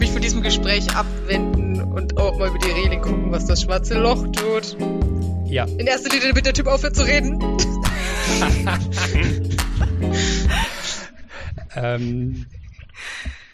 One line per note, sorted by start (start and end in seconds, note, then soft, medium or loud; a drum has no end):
0.01 1.50 F#1 loud
0.01 0.38 F#3 medium
0.01 0.38 A3 medium
0.01 0.39 C#4 medium
0.01 0.39 E4 medium
0.01 0.40 G#4 medium
0.01 kick loud
0.01 crash loud
0.23 closed hi-hat medium
0.44 1.18 F#3 medium
0.44 1.19 A3 medium
0.44 1.19 C#4 medium
0.44 1.20 E4 medium
0.44 1.20 G#4 loud
0.44 1.70 E5 medium
0.44 closed hi-hat medium
0.67 closed hi-hat medium
0.88 clap loud
0.88 closed hi-hat medium
1.10 closed hi-hat medium
1.31 2.79 F#3 medium
1.31 2.79 A3 medium
1.31 2.80 C#4 medium
1.31 2.20 E4 medium
1.31 2.20 G#4 loud
1.31 closed hi-hat medium
1.54 1.99 F#2 loud
1.54 kick medium
1.54 closed hi-hat soft
1.74 closed hi-hat medium
1.97 2.18 C#2 loud
1.97 closed hi-hat medium
2.19 2.82 F#1 loud
2.19 2.61 B4 medium
2.19 3.43 G#5 medium
2.19 kick medium
2.19 closed hi-hat medium
2.33 closed hi-hat medium
2.45 3.67 B5 medium
2.45 closed hi-hat medium
2.61 2.84 E4 medium
2.61 2.84 C#5 medium
2.61 clap loud
2.61 closed hi-hat medium
2.72 3.92 C#6 medium
2.84 3.47 F1 loud
2.84 3.26 G#4 medium
2.84 3.26 E5 medium
2.84 kick loud
2.84 closed hi-hat medium
3.05 3.79 F3 medium
3.05 3.81 G3 loud
3.05 3.80 G#3 medium
3.05 3.80 C4 medium
3.05 3.81 D#4 medium
3.05 closed hi-hat medium
3.49 4.33 F1 loud
3.49 kick loud
3.49 closed hi-hat medium
3.71 closed hi-hat medium
3.92 4.66 F3 medium
3.92 4.67 G#3 medium
3.92 4.67 C4 medium
3.92 4.67 D#4 medium
3.92 4.68 G#4 medium
3.92 closed hi-hat medium
4.15 closed hi-hat medium
4.36 clap loud
4.36 closed hi-hat medium
4.58 closed hi-hat medium
4.79 6.27 F3 medium
4.79 6.27 G#3 medium
4.79 6.28 C4 medium
4.79 6.28 D#4 medium
4.79 6.28 G4 loud
4.79 closed hi-hat medium
5.02 5.85 F2 loud
5.02 kick medium
5.02 closed hi-hat medium
5.22 closed hi-hat medium
5.45 closed hi-hat medium
5.67 closed hi-hat medium
5.81 closed hi-hat medium
5.96 closed hi-hat medium
6.11 clap loud
6.32 6.95 F1 loud
6.32 kick loud
6.32 closed hi-hat medium
6.54 closed hi-hat medium
6.97 8.46 F#1 loud
6.97 7.34 F#3 medium
6.97 7.34 A3 medium
6.97 7.35 C#4 medium
6.97 7.35 E4 medium
6.97 7.35 G#4 loud
6.97 kick loud
6.97 closed hi-hat medium
7.19 closed hi-hat medium
7.40 8.14 F#3 medium
7.40 8.15 A3 medium
7.40 8.15 C#4 medium
7.40 8.15 E4 medium
7.40 8.16 G#4 loud
7.40 8.65 B5 medium
7.40 closed hi-hat medium
7.63 closed hi-hat medium
7.84 clap loud
7.84 closed hi-hat medium
8.06 closed hi-hat medium
8.27 9.75 F#3 medium
8.27 9.75 A3 medium
8.27 9.75 C#4 medium
8.27 9.76 E4 medium
8.27 9.76 A4 loud
8.27 closed hi-hat medium
8.49 9.12 F#2 loud
8.49 kick medium
8.49 closed hi-hat medium
8.70 closed hi-hat medium
8.93 closed hi-hat medium
9.14 9.60 F#2 loud
9.14 kick medium
9.14 closed hi-hat medium
9.29 closed hi-hat medium
9.44 closed hi-hat medium
9.57 9.79 E1 loud
9.57 clap loud
9.57 closed hi-hat medium
9.80 10.25 F2 loud
9.80 kick loud
9.80 closed hi-hat medium
10.01 10.64 F3 medium
10.01 10.64 G#3 medium
10.01 10.64 C4 medium
10.01 10.64 D#4 medium
10.01 10.09 F#4 medium
10.01 closed hi-hat medium
10.11 10.64 G4 loud
10.24 10.44 G#1 medium
10.45 10.64 F1 loud
10.45 kick loud
10.45 closed hi-hat medium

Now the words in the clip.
mich von diesem Gespräch abwenden und auch mal über die Reling gucken, was das schwarze Loch tut. Ja, In erster Linie, damit der Typ aufhört zu reden. Ähm,